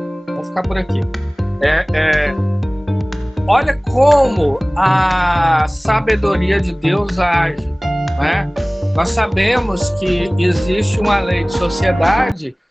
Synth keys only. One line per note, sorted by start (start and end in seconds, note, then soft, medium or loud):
0.00 0.18 F3 medium
0.00 0.19 D4 medium
0.00 0.19 C5 medium
0.28 0.56 F3 medium
0.28 0.56 D4 medium
0.28 0.56 C5 loud
0.64 0.83 G3 medium
0.64 0.84 F4 medium
0.64 0.84 A#4 medium
0.89 1.28 G3 medium
0.89 1.28 F4 medium
0.89 1.28 A#4 loud
1.38 1.77 G3 medium
1.38 1.77 F4 medium
1.38 1.77 C5 medium
1.88 2.17 G3 medium
1.88 2.17 F4 medium
1.88 2.17 C5 medium
2.26 2.54 G3 medium
2.26 2.54 F4 medium
2.26 2.55 C5 loud
2.63 2.82 G3 medium
2.63 2.82 D#4 medium
2.63 2.82 A#4 medium
2.87 3.26 G3 medium
2.87 3.26 D#4 medium
2.87 3.26 A4 loud
3.37 3.76 G3 medium
3.37 3.76 D#4 medium
3.37 3.76 A#4 medium
3.86 4.15 G3 medium
3.86 4.15 D#4 medium
3.86 4.15 A#4 loud
4.11 4.57 F5 medium
4.24 4.53 G3 medium
4.24 4.53 D#4 medium
4.24 4.53 A#4 medium
4.61 4.80 D#3 medium
4.61 4.80 D4 medium
4.61 4.80 C5 loud
4.85 5.24 D#3 medium
4.85 5.24 D4 medium
4.85 5.25 C5 loud
5.35 5.74 D#3 medium
5.35 5.74 D4 medium
5.35 5.74 C5 medium
5.85 6.14 D#3 medium
5.85 6.14 D4 medium
5.85 6.14 C5 loud
6.23 6.34 D#3 medium
6.23 6.33 D4 medium
6.23 6.35 C5 loud
6.34 6.75 F3 medium
6.34 6.75 D4 medium
6.34 6.75 A4 loud
6.84 7.23 F3 medium
6.84 7.23 D4 medium
6.84 7.23 A4 loud
7.33 7.72 F3 medium
7.33 7.72 D4 medium
7.33 7.72 A4 medium
7.83 8.12 F3 medium
7.83 8.12 D4 medium
7.83 8.12 A4 medium
8.21 8.49 F3 medium
8.21 8.50 D4 medium
8.21 8.50 A4 medium
8.57 8.86 G3 medium
8.57 8.86 F4 medium
8.57 8.86 A#4 medium
8.95 9.33 G3 medium
8.95 9.33 F4 medium
8.95 9.33 A#4 medium
9.45 9.64 G3 medium
9.45 9.64 F4 medium
9.45 9.64 A#4 medium
9.70 10.07 G3 medium
9.70 10.07 F4 medium
9.70 10.07 C5 medium
10.19 10.48 G3 medium
10.19 10.48 F4 medium
10.19 10.48 A#4 medium
10.56 10.85 G3 medium
10.56 10.85 D#4 medium
10.56 10.85 A#4 medium
10.94 11.31 G3 medium
10.94 11.31 D#4 medium
10.94 11.31 A#4 medium
11.43 11.62 G3 medium
11.43 11.62 D#4 medium
11.43 11.62 A#4 medium
11.68 12.05 G3 medium
11.68 12.06 D#4 medium
11.68 12.06 A#4 medium
12.18 12.32 G3 medium
12.18 12.32 D#4 medium
12.18 12.32 A#4 medium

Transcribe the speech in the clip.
vamos ficar por aqui. É, é, olha como a sabedoria de Deus age, né? Nós sabemos que existe uma lei de sociedade